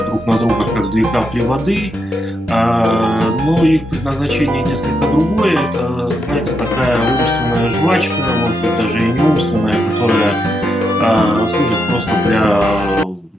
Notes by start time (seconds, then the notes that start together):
Already playing: F1 D#5 D#6
0.13 high conga
0.31 D5 D6, cowbell, high conga, maracas
0.49 C2 G3 G#3 F4 C5 G5 G#5 C6, cowbell, high conga, maracas
0.67 A#4 A#5, cowbell, high conga, low conga, maracas
0.85 high conga
1.03 C2 C5 G5 G#5 C6, cowbell, high conga, maracas
1.21 cowbell, high conga, maracas
1.39 D#3 A#3 D4, cowbell, high conga, maracas
1.58 high conga, maracas
1.76 cowbell, high conga, maracas
1.93 G2, cowbell, high conga, maracas
2.12 cowbell, high conga, maracas
2.31 high conga
2.48 F2, cowbell, high conga, maracas
2.67 high conga, maracas
2.84 G3 G#3 F4 G5, cowbell, high conga, maracas
3.03 G#5, high conga
3.21 A#5, cowbell, high conga, maracas
3.38 C2 G#5, cowbell, high conga, maracas
3.57 cowbell, high conga, low conga, maracas
3.75 high conga
3.92 G1, cowbell, high conga, maracas
4.11 cowbell, high conga, maracas
4.29 F3 B3 D4, cowbell, high conga, maracas
4.47 B4 F5 G5 B5, high conga
4.65 cowbell, high conga, maracas
4.83 D2 A#4 A#5, cowbell, high conga, maracas
5.01 F3 B3 D4 B4 F5 G5 B5, cowbell, high conga, maracas
5.20 high conga, maracas
5.38 F2 C5 C6, cowbell, high conga, maracas
5.56 D5 G5 B5 D6, high conga, maracas
5.74 cowbell, high conga, maracas
5.92 high conga
6.10 cowbell, high bongo, high conga, maracas
6.23 high bongo
6.28 C2 G3 G#3 F4, cowbell, high conga, maracas
6.35 high bongo
6.46 cowbell, low bongo, high conga, low conga, maracas
6.59 low bongo
6.64 C5 C6, high conga, maracas
6.71 low bongo
6.82 C2, cowbell, high conga, maracas
6.95 low bongo
7.00 G4 G5, cowbell, high conga, maracas
7.07 low bongo
7.19 D#3 D#4 D#5, cowbell, high conga, maracas
7.37 high conga
7.55 G3 G4 A#4 F5, cowbell, high conga, maracas
7.73 G2 G3 G4 A#4, cowbell, high conga, maracas
7.91 D#5 D#6, cowbell, high conga, maracas
8.09 G3 G4 A#4 D#5 D#6, high conga, maracas
8.27 F2 D#3, cowbell, high conga, maracas
8.45 F3 F4 F5, high conga, maracas
8.63 F3, cowbell, high conga, maracas
8.81 G#3 G#4 C5 C6, high conga
8.99 cowbell, high conga, maracas
9.17 F2 F3 G3 F4 F5, cowbell, high conga, maracas
9.36 cowbell, high conga, low conga, maracas
9.54 G#3 G#4 C5, high conga, low conga
9.71 G2 F3 G3 F4 F5, cowbell, high conga, maracas
9.90 D#5 D#6, cowbell, high conga, maracas
10.08 D3 F3 F4 F5, cowbell, high conga, maracas
10.26 G4 G5, high conga, maracas
10.45 B3 B4 D5, cowbell, high conga, maracas
10.62 G2 F3 B3 B4 D5, cowbell, high conga, maracas
10.81 D5 D6, cowbell, high conga, maracas
10.99 B3 B4 D5, high conga
11.17 F2 D3, cowbell, high conga, maracas
11.35 F3 F4 F5, high conga, maracas
11.53 F3, cowbell, high conga, maracas
11.71 G#3 G#4 C5 F5, high conga, maracas
11.89 cowbell, high conga, maracas
12.07 F2 F3 G3 F4 G4 F5 G5, cowbell, maracas
12.25 cowbell, high conga, low conga, maracas
12.43 G#3 G#4 C5 C6, high conga, low conga
12.61 C2 F3 G3 F4 F5, cowbell, high conga, maracas
12.79 G4 G5, cowbell, high conga, maracas
12.97 D#3 D#4 D#5, cowbell, high conga, maracas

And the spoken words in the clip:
друг на друга, как две капли воды– но их предназначение несколько другое. Это, знаете, такая умственная жвачка, может быть, даже и не умственная, которая а, служит просто для